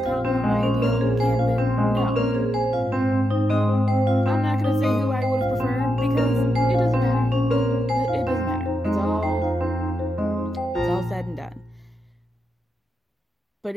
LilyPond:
<<
  \new Staff \with { instrumentName = "Violin" } { \time 7/8 \key bes \dorian \tempo 4 = 157 r2 f'''8 r4 | r2 f'''8 r4 | r2 ees'''8 r4 | r2 ees'''8 r4 |
r2 f'''8 r4 | r2 f'''8 r4 | r2. r8 | r2. r8 |
bes''8 r2. | r2. r8 | }
  \new Staff \with { instrumentName = "Marimba" } { \time 7/8 \key bes \dorian f''8 c''8 aes''8 c''8 des''8 c''8 aes''8 | f''8 c''8 aes''8 c''8 des''8 c''8 aes''8 | f''8 c''8 g''8 c''8 ees''8 c''8 g''8 | f''8 c''8 g''8 c''8 ees''8 c''8 g''8 |
f''8 c''8 aes''8 c''8 des''8 c''8 aes''8 | f''8 c''8 aes''8 c''8 des''8 c''8 aes''8 | f''8 r8 g''8 c''8 ees''8 c''8 g''8 | f''8 r8 g''8 c''8 ees''8 c''8 g''8 |
c''8 r2. | r2. r8 | }
  \new Staff \with { instrumentName = "Vibraphone" } { \time 7/8 \key bes \dorian f'8 c'8 r8 des'8 c'8 aes'8 c''8 | f'8 c'8 r8 des'8 c'8 aes'8 c''8 | f'8 c'8 r8 ees'8 c'8 r8 c''8 | f'8 c'8 r8 ees'8 c'8 r8 c''8 |
f'8 c'8 r8 des'8 c'8 r8 c''8 | f'8 c'8 r8 des'8 c'8 r8 c''8 | f'8 c'8 r4 c'8 r8 c''8 | f'8 c'8 r4 c'8 r8 c''8 |
f'8 r2. | r2. r8 | }
  \new Staff \with { instrumentName = "Clarinet" } { \time 7/8 \key bes \dorian des'8 des'8 des'8 des'8 des'8 des'8 des'8 | des'8 des'8 des'8 des'8 des'8 des'8 r8 | c'8 c'8 c'8 c'8 c'8 c'8 c'8 | c'8 c'8 c'8 c'8 c'8 c'8 r8 |
des'8 des'8 des'8 des'8 des'8 des'8 des'8 | des'8 des'8 des'8 des'8 des'8 des'8 r8 | ees'8 ees'8 ees'8 ees'8 ees'8 ees'8 ees'8 | ees'8 ees'8 ees'8 ees'8 ees'8 ees'8 r8 |
r2. r8 | r2. r8 | }
  \new Staff \with { instrumentName = "Grand piano" } { \time 7/8 \key bes \dorian r8 c'8 aes8 r8 bes8 r4 | r8 c'8 aes8 r8 bes8 r4 | r8 c'8 r4 aes8 r4 | r8 c'8 r4 aes8 r4 |
r8 c'8 r4 bes8 r4 | r8 c'8 r4 bes8 r4 | r8 c'8 r4 aes8 r4 | r8 c'8 r4 aes8 r4 |
f8 r2. | r2. r8 | }
  \new Staff \with { instrumentName = "Double bass" } { \clef bass \time 7/8 \key bes \dorian bes,,2.~ bes,,8~ | bes,,2.~ bes,,8 | aes,2.~ aes,8~ | aes,2.~ aes,8 |
bes,,2.~ bes,,8~ | bes,,2.~ bes,,8 | f,2.~ f,8~ | f,2.~ f,8 |
bes,,8 r2. | r2. r8 | }
>>